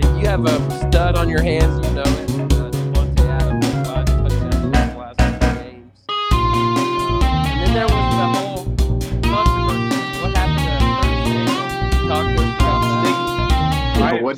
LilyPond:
<<
  \new Staff \with { instrumentName = "Lead electric guitar" } { \time 7/8 \key cis \dorian \tempo 4 = 134 r2. r8 | r2. r8 | r2. r8 | r2. gis'8 |
\key f \minor f'8 f'4. c'8 des'8 bes8 | c'4 r2 f'8~ | f'8 g'4. ees'8 des'8 c'8 | des'8 ees'8 g'2 g'8 |
f'8 f'4. c'8 des'8 bes8 | }
  \new Staff \with { instrumentName = "Tine electric piano" } { \time 7/8 \key cis \dorian r4 <e' cis'' dis'' e''>8 <fis' fis''>8 <e' b' cis'' e''>8 <cis' e' gis' cis''>8 r8 | r2. r8 | r16 b'16 dis''16 gis''16 fis''16 eis''16 e''16 dis''16 e''16 gis'16 b'16 dis''16 e''16 cis''16 | <ais b dis' b' dis'' fis''>8 r8 <ais b dis' b' dis'' fis''>8 <ais b dis' b' dis'' fis''>8 r4. |
\key f \minor r2. r8 | r2. r8 | r2. r8 | r2. r8 |
r2. r8 | }
  \new Staff \with { instrumentName = "Tine electric piano" } { \time 7/8 \key cis \dorian <dis gis cis' fis' b'>4 <dis gis cis' fis' b'>4 <dis gis cis' fis' ais'>4. | <dis gis cis' fis' b'>4 <dis gis cis' fis' cis''>4 <dis gis cis' fis' b'>4. | <dis gis cis' fis' b'>4 <dis gis cis' fis' b'>4 <dis gis cis' fis' gis'>4. | r2. r8 |
\key f \minor <c f bes ees' g'>4 <c f bes ees' g'>4 <c f bes ees' bes'>4. | <c f bes ees' g'>4 <c f bes ees' g'>4 <c f bes ees' g'>4. | <c f bes ees' g'>4 <c f bes ees' g'>4 <c f bes ees' bes'>4. | <c f bes ees' g'>4 <c f bes ees' f'>4 <c f bes ees' g'>4. |
<c f bes ees' g'>4 <c f bes ees' bes'>4 <c f bes ees' bes'>4. | }
  \new Staff \with { instrumentName = "Clean electric guitar" } { \time 7/8 \key cis \dorian cis'8 dis'8 cis'8 r16 dis'8 r8. cis'8 | cis'8 dis'8 cis'8 r16 dis'8 r8. cis'8 | cis'8 dis'8 cis'8 r16 dis'8 r8. cis'8 | <ais b dis'>8 r8 <ais b dis'>8 <ais b dis'>8 r4. |
\key f \minor r2. r8 | r2. r8 | r2. r8 | r2. r8 |
des'8 ees'8 des'8 r16 ees'8 r8. des'8 | }
  \new Staff \with { instrumentName = "Fretless electric bass" } { \clef bass \time 7/8 \key cis \dorian cis,8. ais,8 cis16 r16 cis,8 gis,,8 e,8 cis16 | cis,8 b,,16 r16 b,,16 r16 cis8 cis16 r16 cis8 cis,8 | cis,8. ais,8 cis16 r16 cis,8 gis,,8 e,8 cis16 | b,,16 r8. b,,16 r16 b,,16 r4. r16 |
\key f \minor bes,,8 bes,8 r8. bes,,16 r16 ees,8 bes,,16 bes,16 r16 | bes,,8 bes,8 r8. bes,,16 r16 bes,,16 r16 bes,,16 bes,16 r16 | bes,,8 bes,8 r8. bes,,16 r16 ees,8 bes,,16 bes,16 r16 | bes,,8 bes,8 r8. bes,,16 r16 f,8 bes,,16 bes,16 r16 |
bes,,8 bes,8 r8. bes,,16 r16 ees,8 bes,,16 bes,16 r16 | }
  \new DrumStaff \with { instrumentName = "Drums" } \drummode { \time 7/8 <hh bd>8 <hh bd>8 <hh sn>8 hh8 <hh bd sn>8 hh8 <hh bd>8 | <hh bd>8 <hh sn>8 <hh sn>8 <hh sn>8 <hh bd>8 <hh sn>8 <hh bd sn>8 | <hh bd>8 <hh bd>8 <hh sn>8 hh8 <hh bd>8 <hh sn>8 <hh bd sn>8 | <bd sn>4 <bd sn>8 <bd sn>8 r4. |
<hh bd>8 <hh sn>8 <hh sn>8 hh8 <hh bd>8 hh8 <hh bd sn>8 | <hh bd>8 <hh sn>8 <hh sn>8 hh8 <hh bd>8 <hh sn>8 <hh bd>8 | <hh bd>8 hh8 <hh sn>8 <hh sn>8 <hh bd>8 hh8 <hh bd sn>8 | <hh bd>8 hh8 <hh sn>8 hh8 <hh bd>8 hh8 <hh bd sn>8 |
<hh bd>8 hh8 <hh sn>8 hh8 <hh bd>8 hh8 <hh bd>8 | }
>>